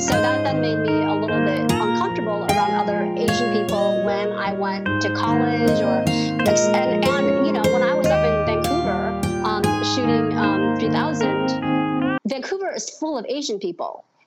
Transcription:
Already playing: grand piano D#2 A#2 G3, clean electric guitar C#4 F4, steel-string acoustic guitar F5
0.08 grand piano G#2, pedal steel guitar C5, steel-string acoustic guitar D#5
0.48 grand piano D#3
0.88 grand piano D#4, pedal steel guitar A#4
1.28 grand piano D#3, clean electric guitar A#3, pedal steel guitar C5
1.69 grand piano A#2, pedal steel guitar A#4, steel-string acoustic guitar A#5
2.09 grand piano F3
2.48 clean electric guitar G#3, grand piano F4, steel-string acoustic guitar G#5
2.87 grand piano F3
3.01 steel-string acoustic guitar G5
3.28 grand piano A#2, pedal steel guitar C#5, steel-string acoustic guitar F5
3.68 grand piano G3, steel-string acoustic guitar D#5
4.06 grand piano A#4
4.46 grand piano G3
4.86 grand piano G#2, pedal steel guitar C5
5.27 grand piano D#3, clean electric guitar A#3
5.65 grand piano C4, steel-string acoustic guitar D#5
6.05 grand piano D#3, steel-string acoustic guitar F5
6.39 pedal steel guitar C5
6.45 grand piano A#2, clean electric guitar G#3, pedal steel guitar A#4, steel-string acoustic guitar D#5
6.87 grand piano F3
7.05 steel-string acoustic guitar C#5
7.25 grand piano C#4
7.49 steel-string acoustic guitar C5
7.64 grand piano F3, steel-string acoustic guitar C5
8.04 grand piano D#2, pedal steel guitar G4, steel-string acoustic guitar D#5
8.46 grand piano A#2
8.64 steel-string acoustic guitar F5
8.84 grand piano G3
9.23 grand piano A#2, steel-string acoustic guitar G5
9.62 grand piano G#2, pedal steel guitar G#4, steel-string acoustic guitar G#5
10.04 grand piano D#3, clean electric guitar A#3
10.43 grand piano D#4, pedal steel guitar C5
10.84 grand piano D#3
11.21 clean electric guitar C4, grand piano D#4, pedal steel guitar A#4
11.62 grand piano D#3, pedal steel guitar G#4
12.02 grand piano C4, pedal steel guitar G4

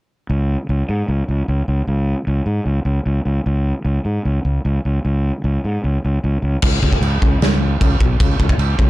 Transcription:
0.30 fingered electric bass C#2
0.69 fingered electric bass C#2
0.89 fingered electric bass G#2
1.08 fingered electric bass C#2
1.28 fingered electric bass C#2
1.48 fingered electric bass C#2
1.68 fingered electric bass C#2
1.87 fingered electric bass C#2
2.27 fingered electric bass C#2
2.46 fingered electric bass G#2
2.65 fingered electric bass C#2
2.85 fingered electric bass C#2
3.06 fingered electric bass C#2
3.25 fingered electric bass C#2
3.46 fingered electric bass C#2
3.85 fingered electric bass C#2
4.05 fingered electric bass G#2
4.25 fingered electric bass C#2
4.45 fingered electric bass C#2
4.65 fingered electric bass C#2
4.85 fingered electric bass C#2
5.05 fingered electric bass C#2
5.44 fingered electric bass C#2
5.64 fingered electric bass G#2
5.84 fingered electric bass C#2
6.05 fingered electric bass C#2
6.24 fingered electric bass C#2
6.42 fingered electric bass C#2
6.62 fingered electric bass C#2, kick, crash, china
6.82 fingered electric bass C#2, kick
6.93 kick
7.00 fingered electric bass C#2, china
7.22 fingered electric bass C#2, kick
7.41 fingered electric bass C#2, snare, china
7.80 fingered electric bass C#2, kick, china
8.00 fingered electric bass B1, kick
8.20 fingered electric bass C#2, kick, china
8.39 fingered electric bass C#2, kick
8.49 kick
8.58 fingered electric bass C#2, china
8.78 fingered electric bass C#2, kick

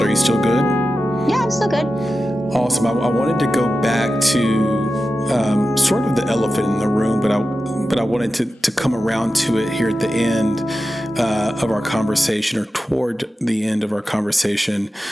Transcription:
Already playing: tuba C#2, french horn section B3
0.05 euphonium F#3, trombone C#4, cornet G#4
0.53 trombone B3
0.97 french horn section A3, trombone A3, cornet F#4
1.43 trombone C#4
2.69 tuba C#2, euphonium A3, trombone B3, french horn section C#4, cornet F#4
3.13 trombone A3
3.55 trombone G#3
3.96 cornet D#5
4.43 trombone F#3, cornet C#5
4.91 trombone A3
5.35 euphonium G#3, trombone G#3, french horn section C4, cornet G#4
5.84 trombone F#3
6.34 trombone A3, cornet F#4
6.89 trombone G#3
7.47 trombone F#3
8.76 tuba C#2, trombone E3, euphonium C#4, cornet E4, french horn section E4

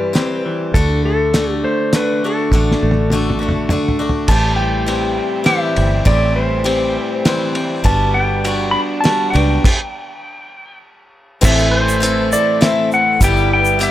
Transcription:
Already playing: fingered electric bass G2, steel-string acoustic guitar E3 G3 C4 G4, clean electric guitar G3, electric slide guitar B4
0.13 steel-string acoustic guitar E3 G3 C4 G4, snare, closed hi-hat
0.45 clean electric guitar E3
0.74 fingered electric bass D2, steel-string acoustic guitar D3 A3 D4 F#4, electric slide guitar A4, kick, closed hi-hat
1.05 clean electric guitar A3, electric slide guitar A4
1.34 steel-string acoustic guitar D3 A3 D4 F#4, snare, closed hi-hat
1.51 electric slide guitar G4
1.64 clean electric guitar A3, electric slide guitar C5
1.93 steel-string acoustic guitar D3 A3 D4 F#4, electric slide guitar B4, snare, closed hi-hat
2.23 clean electric guitar D3, steel-string acoustic guitar A3 D4 F#4, electric slide guitar A4
2.51 fingered electric bass A1, steel-string acoustic guitar D3 A3 D4 F#4, kick, snare
2.72 snare
2.83 fingered electric bass A1, clean electric guitar A3
2.91 high tom
3.10 steel-string acoustic guitar D3 A3 D4, high tom
3.14 steel-string acoustic guitar F#4
3.30 mid tom
3.39 steel-string acoustic guitar A3 D4 F#4
3.49 mid tom
3.69 steel-string acoustic guitar D3 A3 D4 F#4, mid tom
3.88 floor tom
3.99 clean electric guitar D3, steel-string acoustic guitar A3 D4 F#4
4.09 floor tom
4.28 fingered electric bass A1, steel-string acoustic guitar A2 E3 G3 C4 G4, string section A3 C4 E4 G4, electric slide guitar A5, kick, crash
4.56 clean electric guitar G3, electric slide guitar G5
4.86 steel-string acoustic guitar E3 G3 C4 G4, ride
5.18 clean electric guitar C4
5.44 steel-string acoustic guitar E3 G3 C4 G4, electric slide guitar E5, snare, ride
5.48 clean electric guitar E3
5.76 fingered electric bass G1, clean electric guitar C4, ride
6.05 fingered electric bass A1, steel-string acoustic guitar A2 E3 G3 C4 G4, electric slide guitar D5, kick, ride
6.36 clean electric guitar G3, electric slide guitar C5
6.64 steel-string acoustic guitar E3 G3 C4 G4, ride
6.95 clean electric guitar C4
7.25 steel-string acoustic guitar E3 G3 C4 G4, snare, ride
7.55 clean electric guitar C4, ride
7.84 fingered electric bass G1, steel-string acoustic guitar G3 B3 D4 F#4, string section G3 B3 D4, electric slide guitar A5, kick, ride
8.14 clean electric guitar B3, electric slide guitar G5
8.44 steel-string acoustic guitar G3 B3 D4 F#4, ride
8.71 clean electric guitar D4, electric slide guitar B5
9.01 steel-string acoustic guitar G3 B3 D4, electric slide guitar A5
9.05 steel-string acoustic guitar F#4, snare, ride
9.30 steel-string acoustic guitar F#4, electric slide guitar G5
9.35 fingered electric bass C#2, steel-string acoustic guitar B3 D4, ride
9.64 kick, crash
11.41 fingered electric bass A1, steel-string acoustic guitar A2 E3 C4 E4 A4, string section A3 C4 E4 A4, electric slide guitar E5, kick, crash, shaker
11.58 shaker
11.71 electric slide guitar C5
11.89 shaker
12.00 steel-string acoustic guitar E3 C4 E4 A4, closed hi-hat
12.32 steel-string acoustic guitar C4 E4 A4, electric slide guitar D5, shaker
12.61 steel-string acoustic guitar E3 C4 E4 A4, electric slide guitar E5, snare, closed hi-hat
12.92 electric slide guitar F#5, shaker
13.20 fingered electric bass G1, steel-string acoustic guitar G3 B3 E4 G4, string section B3 E4 G4 B4, electric slide guitar G5, kick, closed hi-hat, shaker
13.36 shaker
13.53 electric slide guitar G5
13.65 shaker
13.79 steel-string acoustic guitar G3 B3 E4 G4, closed hi-hat
13.83 electric slide guitar E5

